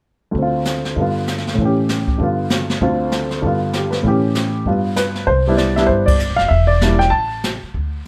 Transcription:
0.31 D2 D3, brush sweep, kick
0.38 C4 F4
0.65 snare, hi-hat pedal
0.85 snare
0.96 G2 D3 B3, brush sweep, kick
1.01 F4
1.27 snare, hi-hat pedal
1.38 snare
1.47 snare
1.54 A2 E3
1.58 C#4, brush sweep, kick
1.65 G4
1.89 snare, hi-hat pedal
2.08 kick
2.18 G2 D3 B3, brush sweep, kick
2.23 F4
2.50 snare, hi-hat pedal
2.70 snare
2.81 D2 D3 C4 F4, brush sweep, kick
3.12 snare, hi-hat pedal
3.31 snare
3.42 G2 D3 B3, brush sweep, kick
3.47 F4
3.73 G4, snare, hi-hat pedal
3.91 B4, snare
4.03 A2 E3 C#4, brush sweep, kick
4.08 G4
4.35 snare, hi-hat pedal
4.65 G2 G3 B3 F4, brush sweep, kick
4.96 B4, snare, hi-hat pedal
5.15 snare
5.27 C2 C5, brush sweep, kick
5.47 G3 B3 D4 E4
5.57 D5, snare, hi-hat pedal
5.76 G3 B3 D4 E4 E5, snare
5.87 G1 C5, brush sweep, kick
6.06 D5, kick, ride
6.19 hi-hat pedal
6.30 B1
6.36 F1 F5, snare
6.48 E1 E5, brush sweep, kick
6.67 D5
6.81 G3 A#3 D4 E4, snare, hi-hat pedal
6.99 G5, snare
7.10 A1 A5, brush sweep, kick
7.44 snare, hi-hat pedal
7.63 muted upright bass stroke
7.74 D2, brush sweep, kick

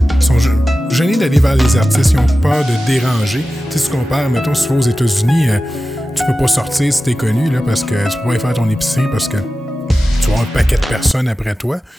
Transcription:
Already playing: C#2 C#3 E3 B3 C#4 E4 B4 F#5
0.09 cross-stick, closed hi-hat
0.21 B3, closed hi-hat
0.44 D#6, closed hi-hat
0.67 C#4 E5, closed hi-hat
0.90 E4, closed hi-hat
1.13 B4, closed hi-hat
1.36 C#2, kick, closed hi-hat
1.59 C#4 D#5, clap, closed hi-hat
1.71 G#2
1.82 E4, closed hi-hat
1.95 cross-stick
2.05 C#2 D#4, kick, closed hi-hat
2.18 cross-stick
2.28 D#5, closed hi-hat
2.40 G#2
2.51 E2 C#3 E3 F#4 G#4 F#5, downlifter
2.75 E4
2.98 F#4
3.44 E3
3.67 E4
3.90 C#4
4.13 E5
4.36 E3 E5
4.59 E4
4.82 F#4
5.28 E3 G#5
5.51 E4
5.75 C#4
5.97 E5
6.20 E3 B3 C#4 C#5 F#5
6.44 E4
6.67 B4
7.12 C#4
7.36 E4
7.59 B3
7.83 D#6
8.05 C#4 E5
8.29 E4
8.52 B4
8.98 C#4 D#5
9.21 E4
9.45 D#4
9.68 D#5
9.90 E1 E3 C#4 G#4 F#5, kick, closed hi-hat, crash, downlifter
10.13 closed hi-hat
10.37 closed hi-hat
10.59 E1, kick, closed hi-hat
10.82 clap, closed hi-hat
11.06 E1, kick, closed hi-hat

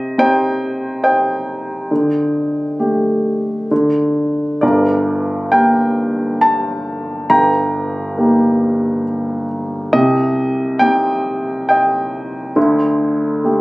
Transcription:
Already playing: C3 G4 C5 D#5
0.18 C4 D#4 G4 C5 D#5 G5
1.03 C5 D#5 G5
1.91 D3
2.79 A3 G4
3.71 D3
4.61 G1 G2 A#4 D5
5.52 A#3 G4 A#4 G5
6.41 A5
7.30 G1 G2 G5 A#5
8.17 A#3 D#4 G4
9.93 C2 C3 G4 D#5
10.79 C4 D#4 G4 G5
11.69 D#5 G5
12.56 D2 D3
13.44 A3 G4

